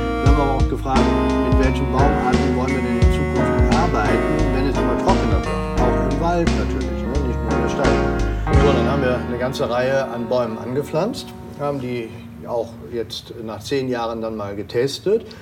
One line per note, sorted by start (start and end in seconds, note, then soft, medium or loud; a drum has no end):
0.00 0.23 A#1 medium
0.00 0.71 A#3 loud
0.00 0.70 D#4 medium
0.26 0.92 G#1 loud
0.26 kick loud
0.26 closed hi-hat medium
0.60 kick medium
0.60 closed hi-hat medium
0.94 1.60 C2 medium
0.94 1.63 C3 medium
0.94 1.64 F3 medium
0.94 1.67 G#3 loud
0.94 1.64 A#3 medium
0.94 1.60 C4 medium
0.94 1.65 D#4 medium
0.94 snare loud
0.94 closed hi-hat loud
1.30 closed hi-hat medium
1.52 kick loud
1.63 2.18 C#2 loud
1.63 2.68 F#3 loud
1.63 2.68 B3 medium
1.63 closed hi-hat medium
1.98 2.50 D#3 medium
1.98 2.51 G#3 medium
1.98 2.51 C#4 medium
1.98 2.52 F#4 medium
1.98 kick medium
1.98 closed hi-hat medium
2.21 muted fingered electric bass stroke soft
2.21 snare soft
2.33 2.99 D#2 medium
2.33 snare loud
2.33 closed hi-hat medium
2.68 3.76 F#3 loud
2.68 3.67 A#3 medium
2.68 closed hi-hat medium
3.02 3.68 D#2 loud
3.02 kick loud
3.02 closed hi-hat medium
3.35 3.80 B2 medium
3.35 3.79 C#3 medium
3.35 3.80 F#3 medium
3.35 3.81 D#4 medium
3.35 closed hi-hat medium
3.59 kick medium
3.71 4.37 A1 medium
3.71 4.07 A3 loud
3.71 4.06 C#4 medium
3.71 snare loud
3.71 closed hi-hat loud
4.05 4.48 C3 medium
4.05 4.72 F#3 loud
4.05 4.71 A#3 medium
4.05 4.50 A#3 medium
4.05 4.50 D#4 medium
4.05 4.49 F4 medium
4.05 closed hi-hat medium
4.39 4.93 G#1 loud
4.39 closed hi-hat medium
4.73 5.17 C3 medium
4.73 5.18 F3 medium
4.73 5.18 A#3 medium
4.73 5.07 C4 medium
4.73 5.19 D#4 medium
4.73 closed hi-hat medium
4.77 5.13 G#3 medium
4.96 muted fingered electric bass stroke soft
5.08 5.74 A1 medium
5.08 5.45 A#3 loud
5.08 5.44 D#4 medium
5.08 snare loud
5.08 closed hi-hat medium
5.32 kick medium
5.44 6.19 D#3 medium
5.44 6.18 F#3 medium
5.44 closed hi-hat medium
5.76 6.43 G#1 loud
5.76 6.20 C3 medium
5.76 6.22 A#3 medium
5.76 6.22 D#4 medium
5.76 6.21 F4 medium
5.76 closed hi-hat medium
6.11 closed hi-hat medium
6.42 7.12 C2 medium
6.42 6.50 F3 medium
6.42 6.47 G#3 medium
6.47 6.85 F#3 medium
6.47 6.82 C4 medium
6.47 snare loud
6.47 closed hi-hat medium
6.81 7.08 F3 medium
6.81 7.04 G#3 medium
6.81 closed hi-hat medium
7.04 8.21 D#3 medium
7.04 8.19 F#3 medium
7.15 7.69 C#2 loud
7.15 closed hi-hat medium
7.48 7.81 D#3 medium
7.48 7.83 G#3 medium
7.48 7.84 C#4 medium
7.48 7.85 F4 medium
7.48 closed hi-hat medium
7.72 muted fingered electric bass stroke soft
7.72 snare soft
7.83 8.17 A#1 medium
7.83 8.27 D#3 medium
7.83 8.28 G#3 medium
7.83 8.28 C#4 medium
7.83 8.29 F4 medium
7.83 snare loud
7.83 closed hi-hat medium
8.19 8.52 G#1 medium
8.19 closed hi-hat medium
8.47 12.72 D#3 medium
8.51 12.75 D#2 loud
8.51 12.74 G#3 medium
8.51 12.76 A#3 medium
8.51 kick loud
8.51 crash medium
8.56 12.07 F#3 medium
8.56 12.77 C#4 medium
8.61 12.79 F4 medium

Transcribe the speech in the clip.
Wir haben aber auch gefragt, mit welchen Baumarten wollen wir denn in Zukunft arbeiten, wenn es immer trockener wird? Auch im Wald natürlich, ne? nicht nur in der Stadt. So, dann haben wir eine ganze Reihe an Bäumen angepflanzt, haben die auch jetzt nach zehn Jahren dann mal getestet,